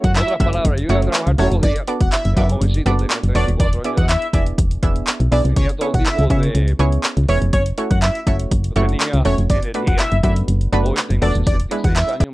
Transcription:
Already playing: A3 C#4 E4 F#4 C#5
0.04 F#2 F#5, kick, closed hi-hat
0.15 E5, clap, closed hi-hat
0.28 closed hi-hat
0.40 F#1 A3 C#4 E4 F#4 E5, kick, closed hi-hat
0.53 closed hi-hat
0.65 F#1, kick, closed hi-hat
0.78 closed hi-hat
0.89 F#1 A3 C#4 E4 F#4 C#5, closed hi-hat
1.02 closed hi-hat
1.14 clap, closed hi-hat
1.27 C#2, closed hi-hat
1.38 E1 A3 C#4 E4 F#4 A4 C#5, open hi-hat
1.51 F1, closed hi-hat
1.63 F#1 D5, kick, closed hi-hat
1.76 closed hi-hat
1.87 B3 D4 F#4 A4 D5, closed hi-hat
2.00 E1 F#5, kick, closed hi-hat
2.12 E5, clap, closed hi-hat
2.25 F#1, closed hi-hat
2.37 F#2 B3 D4 F#4 A4 D5 E5, kick, closed hi-hat
2.49 closed hi-hat
2.61 F#1, closed hi-hat
2.74 closed hi-hat
2.86 F#1 B3 D4 F#4 A4 D5, closed hi-hat
2.99 closed hi-hat
3.10 clap, closed hi-hat
3.23 F#1, closed hi-hat
3.35 E1 B3 D4 F#4 A4 C#5 D5, open hi-hat
3.48 D#1, closed hi-hat
3.60 E1 D5, kick, closed hi-hat
3.73 closed hi-hat
3.84 B3 D4 E4 G#4 D5, closed hi-hat
3.97 E2 F#5, kick, closed hi-hat
4.09 E5, clap, closed hi-hat
4.22 closed hi-hat
4.33 E1 B3 D4 E4 G#4 D5 E5, kick, closed hi-hat
4.46 closed hi-hat
4.58 E1, kick, closed hi-hat
4.71 closed hi-hat
4.83 E1 B3 D4 E4 G#4 E5, kick, closed hi-hat
4.96 closed hi-hat
5.07 clap, closed hi-hat
5.20 B1, closed hi-hat
5.32 B1 B3 D4 E4 G#4 D5, open hi-hat
5.45 C2, closed hi-hat
5.56 C#2 C#5, kick, closed hi-hat
5.69 closed hi-hat
5.81 B3 C#4 E4 G#4 C#5, closed hi-hat
5.94 B1 F#5, kick, closed hi-hat
6.06 E5, clap, closed hi-hat
6.19 C#2, closed hi-hat
6.30 C#3 B3 C#4 E4 G#4 C#5 E5, kick, closed hi-hat
6.43 closed hi-hat
6.55 C#2, closed hi-hat
6.68 closed hi-hat
6.79 C#2 B3 C#4 E4 G#4 C#5, closed hi-hat
6.92 closed hi-hat
7.04 clap, closed hi-hat
7.17 C#2, closed hi-hat
7.28 E1 B3 C#4 E4 G#4 C#5, open hi-hat
7.42 F1, closed hi-hat
7.53 F#1 C#5, kick, closed hi-hat
7.66 closed hi-hat
7.78 A3 C#4 E4 F#4 C#5, closed hi-hat
7.91 F#2 F#5, kick, closed hi-hat
8.02 E5, clap, closed hi-hat
8.15 closed hi-hat
8.27 F#1 A3 C#4 E4 F#4 C#5 E5, kick, closed hi-hat
8.39 closed hi-hat
8.51 F#1, kick, closed hi-hat
8.64 closed hi-hat
8.76 F#1 A3 C#4 E4 F#4 C#5, closed hi-hat
8.89 closed hi-hat
9.00 clap, closed hi-hat
9.13 C#2, closed hi-hat
9.25 E1 A3 C#4 E4 F#4 C#5, open hi-hat
9.38 F1, closed hi-hat
9.50 F#1 D5, kick, closed hi-hat
9.63 closed hi-hat
9.74 A3 B3 D4 F#4 B4, closed hi-hat
9.87 E1 F#5, kick, closed hi-hat
9.99 E5, clap, closed hi-hat
10.12 F#1, closed hi-hat
10.23 F#2 A3 B3 D4 F#4 B4 E5, kick, closed hi-hat
10.36 closed hi-hat
10.48 F#1, closed hi-hat
10.61 closed hi-hat
10.72 F#1 A3 B3 D4 F#4 B4, closed hi-hat
10.86 closed hi-hat
10.97 clap, closed hi-hat
11.10 F#1, closed hi-hat
11.22 E1 A3 B3 D4 F#4 A4 D5, open hi-hat
11.35 D#1, closed hi-hat
11.47 E1 D5, kick, closed hi-hat
11.60 closed hi-hat
11.71 G#3 B3 D4 E4 B4, closed hi-hat
11.84 E2 F#5, kick, closed hi-hat
11.96 E5, clap, closed hi-hat
12.09 closed hi-hat
12.20 E1 G#3 B3 D4 E4 D5 E5, kick, closed hi-hat

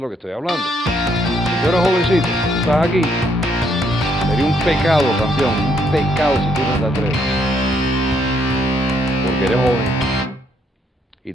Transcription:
0.49 D4 D5
0.87 A#1 A#2 F3 A#3 F4 F5, cajon bass
1.07 A#1 A#2 F3, cajon slap
1.16 cajon bass
1.25 A#1 A#2 F3 G4 G5, cajon bass
1.46 A#1 A#2 F3 A#3, cajon slap
1.65 A#1 A#2 F3 F4 F5, cajon bass
1.84 A#2 F3 A#3, cajon slap
2.04 A#1 A#2 F3, cajon bass
2.23 A#1 A#2 F3 A#3 F4 F5, cajon slap
2.33 cajon bass
2.43 A#1 A#2 F3, cajon bass
2.63 A#1 A#2 F3, cajon slap
2.73 cajon bass
2.83 A#1 A#2 F3, cajon bass
3.03 A#2 F3 A#3, cajon slap
3.22 A#1 A#2 F3, cajon bass
3.43 A#1 A#2 F3 A#3, cajon slap
3.62 F2 A#2 F3 D4 D5, cajon bass
3.82 A#1 A#2 F3, cajon slap
3.91 cajon bass
4.01 G1 G2 D3 G3 G4 G5, cajon bass
4.20 G1 G2 D3, cajon slap
4.31 cajon bass
4.40 G1 G2 D3, cajon bass
4.60 G1 G2 D3 G3 G4 G5, cajon slap
4.79 G1 G2 D3, cajon bass
4.98 G2 D3 G3, cajon slap
5.19 G1 G2 D3, cajon bass
5.38 G1 G2 D3 G3, cajon slap
5.48 cajon bass
5.58 G1 G2 D3, cajon bass
5.77 G1 G2 D3, cajon slap
5.87 cajon bass
5.96 G1 G2 D3, cajon bass
6.16 G2 D3 G3, cajon slap
6.36 G1 G2 D3, cajon bass
6.55 G1 G2 D3 G3, cajon slap
6.75 D2 G2 D3, cajon bass, cajon slap
6.94 B1 G2 D3, cajon slap
7.14 C2 C3 G3 C6, cajon bass
7.18 C4
7.34 cajon bass
7.73 cajon bass
8.11 cajon bass
8.50 cajon bass
8.90 cajon slap
9.08 cajon slap
9.27 cajon slap
9.47 cajon slap
9.67 cajon bass
9.86 cajon bass
10.00 C2 C3 G3 C6, cajon bass, cajon slap
10.04 C4

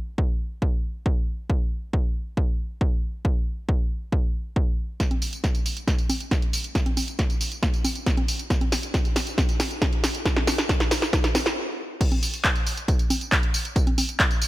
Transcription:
0.18 kick
0.62 kick
1.06 kick
1.50 kick
1.93 kick
2.37 kick
2.81 kick
3.25 kick
3.69 kick
4.12 kick
4.56 kick
5.00 kick, snare, closed hi-hat, tambourine
5.11 closed hi-hat, high conga
5.22 open hi-hat, tambourine
5.33 closed hi-hat, tambourine
5.44 kick, snare, closed hi-hat, tambourine
5.55 closed hi-hat, tambourine
5.66 open hi-hat, tambourine
5.77 closed hi-hat, tambourine
5.88 kick, snare, closed hi-hat, tambourine
5.99 closed hi-hat, tambourine
6.09 open hi-hat, tambourine, high conga
6.20 closed hi-hat, tambourine
6.31 kick, snare, closed hi-hat, tambourine
6.42 closed hi-hat
6.53 open hi-hat, tambourine
6.64 closed hi-hat, tambourine
6.75 kick, snare, closed hi-hat, tambourine
6.86 closed hi-hat, high conga
6.97 open hi-hat, tambourine, high conga
7.08 closed hi-hat, tambourine
7.19 kick, snare, closed hi-hat, tambourine
7.30 closed hi-hat, tambourine
7.41 open hi-hat, tambourine
7.52 closed hi-hat, tambourine
7.63 kick, snare, closed hi-hat, tambourine
7.74 closed hi-hat, tambourine
7.84 open hi-hat, tambourine, high conga
7.96 closed hi-hat, tambourine
8.06 kick, snare, closed hi-hat, tambourine
8.17 closed hi-hat, high conga
8.28 open hi-hat, tambourine
8.39 closed hi-hat, tambourine
8.50 kick, snare, closed hi-hat, tambourine
8.61 closed hi-hat, high conga
8.72 snare, open hi-hat, tambourine
8.83 closed hi-hat, tambourine
8.94 kick, snare, closed hi-hat, tambourine
9.05 closed hi-hat, tambourine
9.16 snare, open hi-hat, tambourine
9.27 closed hi-hat, tambourine
9.38 kick, snare, closed hi-hat, tambourine
9.49 closed hi-hat, tambourine
9.60 snare, open hi-hat, tambourine, high conga
9.71 closed hi-hat, tambourine
9.82 kick, snare, closed hi-hat, tambourine
9.93 closed hi-hat
10.04 snare, open hi-hat, tambourine
10.15 closed hi-hat, tambourine
10.25 kick, snare, closed hi-hat, tambourine
10.37 snare, closed hi-hat, high conga
10.47 snare, open hi-hat, tambourine, high conga
10.58 snare, closed hi-hat, tambourine
10.69 kick, snare, closed hi-hat, tambourine
10.80 snare, closed hi-hat, tambourine
10.91 snare, open hi-hat, tambourine
11.02 snare, closed hi-hat, tambourine
11.13 kick, snare, closed hi-hat, tambourine
11.24 snare, closed hi-hat, tambourine
11.35 snare, open hi-hat, tambourine, high conga
11.46 snare, closed hi-hat, tambourine
12.01 kick, closed hi-hat, crash, tambourine
12.12 closed hi-hat, high conga
12.23 open hi-hat, tambourine
12.34 closed hi-hat, tambourine
12.44 kick, clap, closed hi-hat, tambourine
12.56 closed hi-hat, tambourine
12.67 open hi-hat, tambourine
12.77 closed hi-hat, tambourine
12.88 kick, closed hi-hat, tambourine
12.99 closed hi-hat, tambourine
13.10 open hi-hat, tambourine, high conga
13.21 closed hi-hat, tambourine
13.32 kick, clap, closed hi-hat, tambourine
13.43 closed hi-hat
13.54 open hi-hat, tambourine
13.65 closed hi-hat, tambourine
13.76 kick, closed hi-hat, tambourine
13.87 closed hi-hat, high conga
13.98 open hi-hat, tambourine, high conga
14.09 closed hi-hat, tambourine
14.20 kick, clap, closed hi-hat, tambourine
14.31 closed hi-hat, tambourine
14.42 open hi-hat, tambourine

